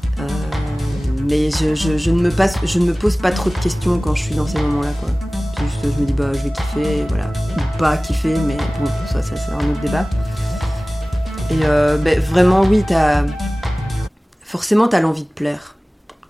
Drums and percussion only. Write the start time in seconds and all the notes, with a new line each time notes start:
0.03 kick, closed hi-hat
0.17 closed hi-hat
0.29 closed hi-hat, open hi-hat
0.42 snare, closed hi-hat
0.53 kick, snare, clap, closed hi-hat
0.67 closed hi-hat
0.79 open hi-hat
0.92 closed hi-hat
1.04 kick, closed hi-hat
1.17 closed hi-hat
1.29 closed hi-hat, open hi-hat
1.54 kick, snare, clap, closed hi-hat
1.68 closed hi-hat
1.80 open hi-hat
2.05 kick, closed hi-hat
2.18 closed hi-hat
2.30 closed hi-hat, open hi-hat
2.44 closed hi-hat
2.55 kick, snare, clap, closed hi-hat
2.69 closed hi-hat
2.81 closed hi-hat, open hi-hat
2.94 snare, closed hi-hat
3.06 kick, closed hi-hat
3.19 closed hi-hat
3.31 snare, closed hi-hat, open hi-hat
3.38 snare, closed hi-hat
3.44 snare, closed hi-hat, open hi-hat
3.51 snare, closed hi-hat
3.56 kick, snare, clap, closed hi-hat
3.70 snare, closed hi-hat
3.82 closed hi-hat, open hi-hat
3.95 closed hi-hat
4.07 kick, closed hi-hat, crash
4.20 closed hi-hat
4.32 closed hi-hat, open hi-hat
4.45 snare, closed hi-hat
4.57 kick, snare, clap, closed hi-hat
4.71 closed hi-hat
4.83 open hi-hat
4.96 closed hi-hat
5.08 kick, closed hi-hat
5.21 closed hi-hat
5.33 closed hi-hat, open hi-hat
5.58 kick, snare, clap, closed hi-hat
5.72 closed hi-hat
5.83 closed hi-hat, open hi-hat
5.98 closed hi-hat
6.08 kick, closed hi-hat
6.22 closed hi-hat
6.34 closed hi-hat, open hi-hat
6.47 closed hi-hat
6.58 kick, snare, clap, closed hi-hat
6.72 closed hi-hat
6.84 closed hi-hat, open hi-hat
6.97 snare, closed hi-hat
7.09 kick, closed hi-hat
7.23 closed hi-hat
7.35 closed hi-hat, open hi-hat
7.48 snare
7.59 kick, snare, clap, closed hi-hat
7.73 snare, closed hi-hat
7.84 closed hi-hat, open hi-hat
8.10 kick, closed hi-hat
8.24 closed hi-hat
8.35 closed hi-hat, open hi-hat
8.49 snare, closed hi-hat
8.60 kick, snare, clap, closed hi-hat
8.74 closed hi-hat
8.86 open hi-hat
8.99 closed hi-hat
9.11 kick, closed hi-hat
9.24 closed hi-hat
9.36 closed hi-hat, open hi-hat
9.61 kick, snare, clap, closed hi-hat
9.75 closed hi-hat
9.87 closed hi-hat, open hi-hat
10.00 closed hi-hat
10.11 kick, closed hi-hat
10.25 closed hi-hat
10.36 closed hi-hat, open hi-hat
10.50 closed hi-hat
10.62 kick, snare, clap, closed hi-hat
10.75 closed hi-hat
10.87 closed hi-hat, open hi-hat
11.01 snare, closed hi-hat
11.13 kick, snare, closed hi-hat
11.25 snare, closed hi-hat
11.37 snare, closed hi-hat, open hi-hat
11.51 snare, closed hi-hat, open hi-hat
11.63 kick, snare, clap, closed hi-hat
11.76 snare, closed hi-hat
11.88 closed hi-hat, open hi-hat
12.02 closed hi-hat
12.13 kick, closed hi-hat
12.27 closed hi-hat
12.39 closed hi-hat, open hi-hat
12.51 snare, closed hi-hat
12.64 kick, snare, clap, closed hi-hat
12.77 closed hi-hat
12.89 open hi-hat
13.02 closed hi-hat
13.14 kick, closed hi-hat
13.28 closed hi-hat
13.39 closed hi-hat, open hi-hat
13.64 kick, snare, clap, closed hi-hat
13.78 closed hi-hat, mid tom
13.90 closed hi-hat, open hi-hat
14.03 closed hi-hat